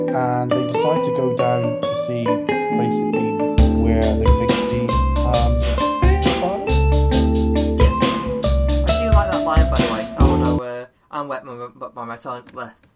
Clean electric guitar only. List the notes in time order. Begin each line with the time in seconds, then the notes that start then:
0.51 D5
0.75 B4
1.39 C#5
1.83 C#5
1.94 D5
2.26 B4
2.49 G#4
3.13 A4
4.26 B4
4.89 C5
5.34 D5
5.78 C5
6.02 G4
6.67 A4
7.80 C5
8.27 B4
8.44 D5
8.89 E5